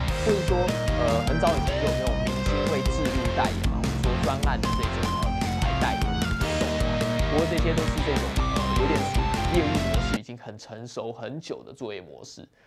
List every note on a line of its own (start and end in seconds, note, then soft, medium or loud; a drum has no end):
0.07 0.23 D#2 loud
0.07 0.27 D#3 medium
0.07 0.27 G3 medium
0.07 0.27 A#3 medium
0.07 0.28 A#3 medium
0.07 0.27 D#4 medium
0.07 0.67 C5 medium
0.07 kick loud
0.07 crash loud
0.28 0.43 D#2 medium
0.28 0.46 D#3 medium
0.28 0.47 D#3 medium
0.28 0.47 G3 medium
0.28 0.47 A#3 medium
0.28 snare loud
0.48 0.63 A#2 medium
0.48 0.66 D#3 medium
0.48 0.66 G3 medium
0.48 0.66 A#3 medium
0.48 kick loud
0.48 ride medium
0.68 0.83 A#2 medium
0.68 0.86 D#3 medium
0.68 0.86 G3 medium
0.68 0.86 A#3 medium
0.68 1.07 D#5 medium
0.68 snare loud
0.87 1.17 D#2 medium
0.87 1.06 D#3 medium
0.87 1.07 D#3 medium
0.87 1.06 G3 loud
0.87 1.07 A#3 loud
0.87 1.07 A#3 medium
0.87 1.07 D#4 loud
0.87 kick loud
0.87 ride medium
1.07 1.26 D#3 medium
1.07 1.26 G3 medium
1.07 1.27 A#3 medium
1.07 1.27 F5 medium
1.07 snare medium
1.27 1.42 A#2 medium
1.27 1.45 D#3 medium
1.27 1.46 D#3 medium
1.27 1.46 G3 medium
1.27 1.47 A#3 medium
1.27 1.66 G5 loud
1.27 kick loud
1.27 ride medium
1.47 1.63 D2 medium
1.47 1.65 D#3 medium
1.47 1.65 G3 medium
1.47 1.66 A#3 medium
1.47 snare loud
1.57 kick medium
1.65 1.96 C2 medium
1.65 1.85 C3 medium
1.65 1.86 C3 medium
1.65 1.85 G3 medium
1.65 1.86 G3 loud
1.65 1.85 C4 medium
1.65 1.86 C4 loud
1.65 2.25 D#5 loud
1.65 kick medium
1.65 ride medium
1.87 2.05 C3 medium
1.87 2.05 G3 medium
1.87 snare loud
2.07 2.22 C2 medium
2.07 2.25 C3 medium
2.07 2.25 G3 medium
2.07 kick loud
2.07 ride medium
2.26 2.41 C2 medium
2.26 2.44 C3 medium
2.26 2.44 G3 medium
2.26 2.45 G3 medium
2.26 3.42 C5 loud
2.26 snare loud
2.46 2.76 G2 medium
2.46 2.64 C3 medium
2.46 2.65 C3 loud
2.46 2.65 G3 medium
2.46 2.66 C4 medium
2.46 2.66 C4 loud
2.46 kick loud
2.46 ride medium
2.65 2.84 C3 medium
2.65 2.84 G3 medium
2.65 snare loud
2.86 3.00 C2 medium
2.86 3.04 C3 medium
2.86 3.04 G3 medium
2.86 3.04 G3 loud
2.86 kick loud
2.86 ride medium
3.05 3.20 F1 medium
3.05 3.24 F2 medium
3.05 3.25 C3 loud
3.05 3.24 F3 medium
3.05 3.25 F3 loud
3.05 3.25 A3 medium
3.05 3.25 C4 medium
3.05 snare loud
3.15 kick medium
3.25 3.40 F1 loud
3.25 3.45 F2 medium
3.25 3.45 C3 loud
3.25 3.44 F3 medium
3.25 3.45 F3 medium
3.25 3.44 A3 medium
3.25 3.44 C4 medium
3.25 kick loud
3.25 ride medium
3.45 3.60 F1 medium
3.45 3.63 F2 medium
3.45 3.64 C3 medium
3.45 3.63 F3 medium
3.45 3.63 A3 medium
3.45 snare loud
3.64 3.79 C2 medium
3.64 3.84 F2 medium
3.64 3.84 C3 medium
3.64 3.82 F3 medium
3.64 3.82 A3 medium
3.64 kick loud
3.64 ride medium
3.84 3.99 C2 medium
3.84 4.03 F2 medium
3.84 4.03 C3 medium
3.84 4.02 F3 medium
3.84 4.02 A3 medium
3.84 snare medium
4.03 4.34 F1 medium
4.03 4.23 F2 medium
4.03 4.23 C3 medium
4.03 4.23 F3 loud
4.03 4.24 F3 medium
4.03 4.23 A3 loud
4.03 4.24 C4 loud
4.03 kick loud
4.03 ride medium
4.24 4.42 F2 medium
4.24 4.42 C3 medium
4.24 4.42 F3 medium
4.24 4.42 A3 medium
4.24 snare medium
4.43 4.58 C2 medium
4.43 4.61 F2 medium
4.43 4.62 C3 medium
4.43 4.62 F3 medium
4.43 4.62 A3 medium
4.43 kick loud
4.43 ride medium
4.63 4.78 C2 medium
4.63 4.81 F2 medium
4.63 4.81 C3 medium
4.63 4.81 F3 medium
4.63 4.82 A3 medium
4.63 4.84 C6 loud
4.63 snare loud
4.73 kick medium
4.82 5.12 F1 loud
4.82 5.01 F2 medium
4.82 5.02 C3 medium
4.82 5.01 F3 medium
4.82 5.02 F3 medium
4.82 5.02 A3 medium
4.82 5.02 C4 loud
4.82 kick medium
4.82 ride medium
5.03 5.21 F2 medium
5.03 5.21 C3 medium
5.03 5.21 F3 medium
5.03 5.21 A3 medium
5.03 5.24 C6 medium
5.03 snare medium
5.22 5.38 F1 medium
5.22 5.40 F2 medium
5.22 5.40 C3 medium
5.22 5.41 F3 medium
5.22 5.41 A3 medium
5.22 kick loud
5.22 ride medium
5.26 5.46 G5 medium
5.41 5.57 F1 loud
5.41 5.60 F2 medium
5.41 5.60 C3 medium
5.41 5.60 F3 medium
5.41 5.60 A3 medium
5.41 snare loud
5.46 5.65 F#5 medium
5.62 5.91 C2 medium
5.62 5.81 F2 medium
5.62 5.81 C3 medium
5.62 5.81 F3 medium
5.62 5.81 F3 loud
5.62 5.81 A3 loud
5.62 5.81 C4 loud
5.62 5.83 F5 loud
5.62 kick loud
5.62 ride medium
5.81 5.99 F2 medium
5.81 6.00 C3 medium
5.81 6.00 F3 medium
5.81 6.00 A3 medium
5.81 snare loud
5.87 6.05 G5 medium
6.02 6.31 E2 medium
6.02 6.20 F2 medium
6.02 6.20 C3 medium
6.02 6.20 F3 medium
6.02 6.20 A3 medium
6.02 6.25 F#5 medium
6.02 kick loud
6.02 ride medium
6.21 6.39 F2 medium
6.21 6.39 C3 medium
6.21 6.39 F3 medium
6.21 6.39 A3 medium
6.21 6.42 F5 medium
6.21 snare loud
6.31 kick medium
6.41 6.56 D#2 medium
6.41 6.60 D#3 medium
6.41 6.60 G3 medium
6.41 6.60 A#3 medium
6.41 6.60 A#3 loud
6.41 6.61 D#4 medium
6.41 7.57 D#5 medium
6.41 kick medium
6.41 crash loud
6.61 6.76 D#2 medium
6.61 6.79 D#3 medium
6.61 6.79 G3 medium
6.61 6.79 A#3 medium
6.61 snare loud
6.80 6.95 A#2 medium
6.80 6.99 D#3 medium
6.80 6.99 G3 medium
6.80 6.99 A#3 medium
6.80 7.00 D#4 medium
6.80 kick loud
6.80 ride medium
7.00 7.15 A#2 medium
7.00 7.18 D#3 medium
7.00 7.18 G3 medium
7.00 7.18 A#3 medium
7.00 7.19 D#4 medium
7.00 snare loud
7.19 7.49 D#2 medium
7.19 7.38 D#3 medium
7.19 7.39 D#3 medium
7.19 7.39 G3 loud
7.19 7.39 A#3 loud
7.19 7.39 A#3 medium
7.19 7.39 D#4 medium
7.19 kick loud
7.19 ride medium
7.38 7.57 D#3 medium
7.38 7.58 D#3 medium
7.38 7.58 G3 medium
7.38 7.58 A#3 medium
7.38 snare loud
7.57 7.74 A#2 medium
7.57 7.78 D#3 medium
7.57 7.78 G3 medium
7.57 7.78 A#3 medium
7.57 7.78 D#4 medium
7.57 kick loud
7.57 ride medium
7.78 7.94 A#2 medium
7.78 7.97 D#3 medium
7.78 7.97 G3 medium
7.78 7.97 A#3 medium
7.78 7.98 D#4 medium
7.78 snare loud
7.88 kick medium
7.97 8.27 C2 medium
7.97 8.17 C3 medium
7.97 8.17 G3 loud
7.97 8.18 G3 loud
7.97 8.18 C4 loud
7.97 kick medium
7.97 ride medium
8.16 8.36 C3 medium
8.16 8.36 G3 medium
8.16 snare loud
8.36 8.52 C2 loud
8.36 8.55 C3 medium
8.36 8.56 C3 medium
8.36 8.56 G3 medium
8.36 8.58 C4 medium
8.36 kick loud
8.36 ride medium
8.40 8.58 D6 medium
8.56 8.72 C2 loud
8.56 8.75 C3 medium
8.56 8.75 G3 medium
8.56 8.77 C4 loud
8.56 8.80 C6 medium
8.56 snare loud
8.76 9.06 G2 medium
8.76 8.95 C3 medium
8.76 8.96 G3 loud
8.76 8.96 G3 medium
8.76 8.96 C4 loud
8.76 8.98 A5 loud
8.76 kick loud
8.76 ride medium
8.96 9.14 C3 medium
8.96 9.15 C3 medium
8.96 9.15 G3 medium
8.96 9.17 G5 medium
8.96 snare loud
9.14 9.30 C2 loud
9.14 9.34 C3 medium
9.14 9.35 C3 medium
9.14 9.34 G3 loud
9.14 9.35 G3 medium
9.14 10.18 C4 medium
9.14 kick loud
9.14 ride medium
9.19 9.37 A5 loud
9.34 9.51 F1 loud
9.34 9.55 F2 loud
9.34 9.55 C3 loud
9.34 9.53 F3 medium
9.34 9.56 F3 loud
9.34 9.54 A3 medium
9.34 9.54 C4 loud
9.34 9.57 G5 loud
9.34 snare loud
9.45 kick medium
9.54 9.70 F1 loud
9.54 9.75 F2 medium
9.54 9.75 C3 loud
9.54 9.73 F3 loud
9.54 9.74 A3 loud
9.54 9.74 C4 loud
9.54 9.76 F5 medium
9.54 kick loud
9.54 ride medium
9.58 9.76 F3 medium
9.74 9.90 F1 loud
9.74 9.94 F2 medium
9.74 9.94 C3 medium
9.74 9.93 F3 medium
9.74 9.93 A3 medium
9.74 9.96 E5 loud
9.74 snare loud
9.94 10.09 C2 medium
9.94 10.13 F2 medium
9.94 10.13 C3 medium
9.94 10.13 F3 medium
9.94 10.13 A3 loud
9.94 10.15 F5 medium
9.94 kick loud
9.94 ride medium
10.14 10.18 F2 medium
10.14 10.18 F3 medium
10.14 10.18 A3 medium
10.14 snare loud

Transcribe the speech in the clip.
或者说呃很早以前就有那种明星会置入代言嘛，我们说专案的这种呃品牌代言的活动嘛。不过这些都是这种呃有点属于业务模式已经很成熟很久的作业模式。